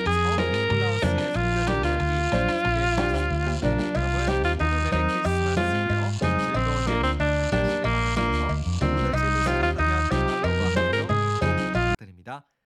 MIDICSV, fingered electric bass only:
0, 0, Header, 1, 2, 480
1, 0, Start_track
1, 0, Tempo, 324675
1, 84, Time_signature, 4, 2, 24, 8
1, 17664, End_track
2, 0, Start_track
2, 0, Title_t, "Fingered electric bass"
2, 0, Program_c, 0, 33
2, 89, Note_on_c, 0, 41, 101
2, 806, Note_off_c, 0, 41, 0
2, 806, Note_on_c, 0, 44, 83
2, 997, Note_off_c, 0, 44, 0
2, 1046, Note_on_c, 0, 44, 84
2, 1429, Note_off_c, 0, 44, 0
2, 1522, Note_on_c, 0, 41, 92
2, 1715, Note_off_c, 0, 41, 0
2, 1999, Note_on_c, 0, 34, 98
2, 2712, Note_off_c, 0, 34, 0
2, 2712, Note_on_c, 0, 38, 85
2, 2908, Note_off_c, 0, 38, 0
2, 2960, Note_on_c, 0, 38, 84
2, 3345, Note_off_c, 0, 38, 0
2, 3434, Note_on_c, 0, 34, 97
2, 3630, Note_off_c, 0, 34, 0
2, 3925, Note_on_c, 0, 34, 99
2, 4641, Note_off_c, 0, 34, 0
2, 4641, Note_on_c, 0, 38, 80
2, 4833, Note_off_c, 0, 38, 0
2, 4887, Note_on_c, 0, 38, 87
2, 5269, Note_off_c, 0, 38, 0
2, 5368, Note_on_c, 0, 34, 91
2, 5558, Note_off_c, 0, 34, 0
2, 5849, Note_on_c, 0, 36, 101
2, 6559, Note_off_c, 0, 36, 0
2, 6559, Note_on_c, 0, 39, 78
2, 6752, Note_off_c, 0, 39, 0
2, 6804, Note_on_c, 0, 39, 82
2, 7187, Note_off_c, 0, 39, 0
2, 7282, Note_on_c, 0, 39, 90
2, 7474, Note_off_c, 0, 39, 0
2, 7764, Note_on_c, 0, 41, 97
2, 8479, Note_off_c, 0, 41, 0
2, 8479, Note_on_c, 0, 44, 87
2, 8671, Note_off_c, 0, 44, 0
2, 8716, Note_on_c, 0, 44, 88
2, 9102, Note_off_c, 0, 44, 0
2, 9194, Note_on_c, 0, 41, 93
2, 9389, Note_off_c, 0, 41, 0
2, 9679, Note_on_c, 0, 34, 95
2, 10396, Note_off_c, 0, 34, 0
2, 10396, Note_on_c, 0, 38, 80
2, 10589, Note_off_c, 0, 38, 0
2, 10636, Note_on_c, 0, 38, 88
2, 11021, Note_off_c, 0, 38, 0
2, 11116, Note_on_c, 0, 34, 92
2, 11309, Note_off_c, 0, 34, 0
2, 11596, Note_on_c, 0, 34, 93
2, 12315, Note_off_c, 0, 34, 0
2, 12315, Note_on_c, 0, 38, 83
2, 12509, Note_off_c, 0, 38, 0
2, 12555, Note_on_c, 0, 38, 89
2, 12749, Note_off_c, 0, 38, 0
2, 12801, Note_on_c, 0, 41, 78
2, 13016, Note_off_c, 0, 41, 0
2, 13033, Note_on_c, 0, 38, 83
2, 13252, Note_off_c, 0, 38, 0
2, 13273, Note_on_c, 0, 36, 78
2, 13492, Note_off_c, 0, 36, 0
2, 13503, Note_on_c, 0, 36, 90
2, 14229, Note_off_c, 0, 36, 0
2, 14229, Note_on_c, 0, 39, 84
2, 14426, Note_off_c, 0, 39, 0
2, 14470, Note_on_c, 0, 39, 80
2, 14857, Note_off_c, 0, 39, 0
2, 14955, Note_on_c, 0, 36, 90
2, 15149, Note_off_c, 0, 36, 0
2, 15436, Note_on_c, 0, 41, 97
2, 16164, Note_off_c, 0, 41, 0
2, 16164, Note_on_c, 0, 44, 79
2, 16354, Note_off_c, 0, 44, 0
2, 16400, Note_on_c, 0, 44, 84
2, 16784, Note_off_c, 0, 44, 0
2, 16882, Note_on_c, 0, 41, 92
2, 17073, Note_off_c, 0, 41, 0
2, 17368, Note_on_c, 0, 34, 100
2, 17664, Note_off_c, 0, 34, 0
2, 17664, End_track
0, 0, End_of_file